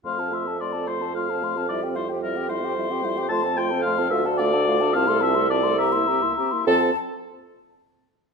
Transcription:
<<
  \new Staff \with { instrumentName = "Flute" } { \time 6/8 \key f \major \tempo 4. = 73 c'''16 a''16 c'''16 a''16 c'''16 a''16 c'''16 a''16 c'''16 a''16 c'''16 a''16 | e''16 g''16 e''16 g''16 e''16 g''16 e''16 g''16 e''16 g''16 e''16 g''16 | c'''16 a''16 c'''16 a''16 c'''16 a''16 f''16 a''16 f''16 a''16 f''16 a''16 | a''16 c'''16 a''16 c'''16 a''16 c'''16 bes''16 c'''16 bes''16 c'''16 bes''16 c'''16 |
a''8 r2 r8 | }
  \new Staff \with { instrumentName = "Oboe" } { \time 6/8 \key f \major f''8 e''8 d''8 c''8 f''4 | d''8 c''8 bes'8 c''4. | a''8 g''8 f''8 e''8 d''4 | f''8 e''8 d''8 e''4. |
a''8 r2 r8 | }
  \new Staff \with { instrumentName = "Clarinet" } { \time 6/8 \key f \major f'16 a'16 f'16 a'16 f'16 a'16 f'16 a'16 f'16 a'16 f'16 a'16 | e'16 g'16 e'16 g'16 e'16 g'16 e'16 g'16 e'16 g'16 e'16 g'16 | f'16 a'16 f'16 a'16 f'16 a'16 f'16 a'16 f'16 a'16 f'16 a'16 | f'16 a'16 f'16 a'16 f'16 a'16 g'16 e'16 g'16 e'16 g'16 e'16 |
a'8 r2 r8 | }
  \new Staff \with { instrumentName = "French horn" } { \time 6/8 \key f \major a16 c'16 a16 c'16 a16 c'16 a16 c'16 a16 c'16 a16 c'16 | g16 c'16 g16 c'16 g16 c'16 g16 c'16 g16 c'16 g16 c'16 | a16 c'16 a16 c'16 a16 c'16 a16 d'16 a16 d'16 a16 d'16 | c'16 a16 c'16 a16 c'16 a16 c'16 bes16 c'16 bes16 c'16 bes16 |
c'8 r2 r8 | }
  \new Staff \with { instrumentName = "Bassoon" } { \clef bass \time 6/8 \key f \major f,2.~ | f,2. | f,4. d,4. | c,2~ c,8 r8 |
f,8 r2 r8 | }
>>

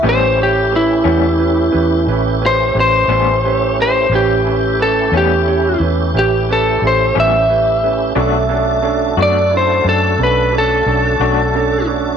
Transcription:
<<
  \new Staff \with { instrumentName = "Lead electric guitar" } { \time 12/8 \key a \mixolydian \tempo 4. = 59 c''8 g'8 e'2 r8 c''8 c''4. c''8 | g'4 a'8 g'4 r8 g'8 a'8 c''8 e''4.~ | e''4. d''8 c''8 a'8 b'8 a'2 r8 | }
  \new Staff \with { instrumentName = "Upright piano" } { \time 12/8 \key a \mixolydian <cis' g' b'>8 <cis' g' cis''>8 <cis' g' b'>8 <cis' g' b'>8 <cis' g' b'>8 <cis' g' b'>8 <cis' g' b'>8 <cis' g' b'>8 <cis' g' b'>8 <cis' g' b'>8 <cis' g' b'>8 <cis' g' b'>8 | <cis' g' b'>8 <cis' g' b'>8 <cis' g' b'>8 <cis' g' b'>8 <cis' g' cis''>8 <cis' g' b'>8 <cis' g' b'>8 <cis' g' b'>8 <cis' g' a'>8 <cis' g' b'>8 <cis' g' b'>8 <cis' g' b'>8 | <cis' d' a'>8 <cis' d' a'>8 <cis' d' a'>8 <cis' d' a'>8 <cis' d' e'>8 <cis' d' a'>8 <cis' d' a'>8 <cis' d' a'>8 <cis' d' a'>8 <cis' d' a'>8 <cis' d' a'>8 <cis' d' a'>8 | }
  \new Staff \with { instrumentName = "Tonewheel organ" } { \time 12/8 \key a \mixolydian <a cis' e' g'>1. | <a cis' e' g'>1. | <a d' fis' a'>1. | }
  \new Staff \with { instrumentName = "Clean electric guitar" } { \time 12/8 \key a \mixolydian <a, g b cis'>8 r4 <a, g b cis'>8 r2 r8 <a, g b cis'>8 r4 | r4. <a, g b cis'>8 r2 r8 <a, g b cis'>8 r4 | <b, a d' fis'>8 r4 <b, a d' fis'>8 r2 r8 <b, a d' fis'>8 r4 | }
  \new Staff \with { instrumentName = "Fingered electric bass" } { \clef bass \time 12/8 \key a \mixolydian a,,4. e,4 e,8 a,,4 a,,8 a,,4. | a,,4. e,4 e,8 a,,4 a,,8 a,,4. | b,,4. fis,4 fis,8 b,,4 b,,8 b,,4. | }
>>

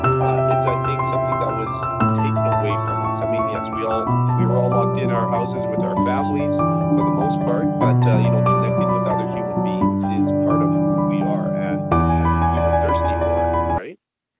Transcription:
<<
  \new Staff \with { instrumentName = "Grand piano" } { \time 3/4 \key b \minor \tempo 4 = 92 << { e'''8 r2 r8 | e'''8 r2 r8 | r4 d'''8 r4. | r4 d'''8 r4. |
r4 d'''8 r4. | r4 d'''8 r4. | d'''8 r2 r8 | } \\ { r16 g''16 e''16 g''16 c'''16 e'''16 c'''16 e''16 c'''16 e'''16 d'''16 e'''16 | r16 a''16 e''16 a''16 cis'''16 e'''16 cis'''16 e''16 cis'''16 e'''16 d'''16 e'''16 | \tuplet 3/2 { b''8 a''8 d''8~ d''8 d''8 b''8 a''8 d''8 fis8 } | \tuplet 3/2 { b''8 g''8 d''8~ d''8 d''8 b''8 g''8 d''8 d8 } |
\tuplet 3/2 { b''8 a''8 d''8~ d''8 d''8 b''8 a''8 d''8 fis8 } | \tuplet 3/2 { b''8 g''8 d''8~ d''8 d''8 b''8 g''8 d''8 d8 } | r16 gis''16 b''16 gis''16 d''16 gis''16 b''16 gis''16 d''16 gis''16 b''16 gis''16 | } >> }
  \new Staff \with { instrumentName = "Grand piano" } { \clef bass \time 3/4 \key b \minor c2. | a,2. | b,8 fis8 g8 fis4 r8 | g,8 d8 e8 d4 r8 |
b,8 fis8 g8 fis4 r8 | g,8 d8 e8 d4 r8 | e,2. | }
>>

